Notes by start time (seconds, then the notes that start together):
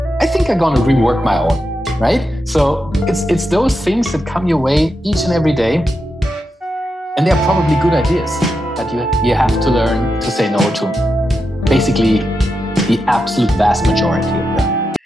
Already playing: B1 D3 D4 F4 C5 D5
0.05 E5
0.40 G#1 F5, kick, closed hi-hat
0.73 A3 E4, kick, closed hi-hat
0.77 A1 G4 B4 G5
0.83 C5
1.50 kick, closed hi-hat
1.85 B1, cross-stick, closed hi-hat
2.58 F#1, kick, closed hi-hat
2.92 G1 G3 D4, kick, closed hi-hat
2.97 A4 A#4
3.02 F5
3.69 kick, closed hi-hat
4.04 F1, cross-stick, closed hi-hat
4.77 D#1, kick, closed hi-hat
5.12 E1 E3 D4 F#4 G4, kick, closed hi-hat
5.17 E5
5.87 kick, closed hi-hat
6.22 D5, kick, crash
6.60 F#5
7.27 D3 A3 C4 D4 F4, kick, crash
7.31 D2 D3 C4 F4 C5 E5 A5
7.38 E5
7.69 closed hi-hat
8.04 B5, kick, closed hi-hat
8.40 snare, closed hi-hat
8.76 A5, closed hi-hat
9.13 G#1, kick, closed hi-hat
9.45 A3 C4 E4 G4, kick
9.49 A1 A3 G4 B4 A5, closed hi-hat
9.56 C5
9.86 G5, closed hi-hat
10.23 G5, muted fingered electric bass stroke, closed hi-hat
10.58 E5, snare, closed hi-hat
10.94 B1, closed hi-hat
11.30 F#1, kick, closed hi-hat
11.63 G3 D4 F4 A4
11.67 G1 G3 A#3 F4 A4 A#4 A5, kick, closed hi-hat
11.73 F5
12.05 closed hi-hat
12.40 kick, closed hi-hat
12.76 snare, closed hi-hat
13.12 F5, closed hi-hat
13.49 D#1 A5, kick, closed hi-hat
13.81 E3 F#3 B3 D4, kick, closed hi-hat
13.86 E1 E3 G3 D4 E4
13.92 E5
14.22 closed hi-hat
14.58 G5, muted fingered electric bass stroke, kick, closed hi-hat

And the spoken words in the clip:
I think I'm going to rework my own, right? So it's it's those things that come your way each and every day, and they're probably good ideas, but you you have to learn to say no to basically the absolute vast majority of them,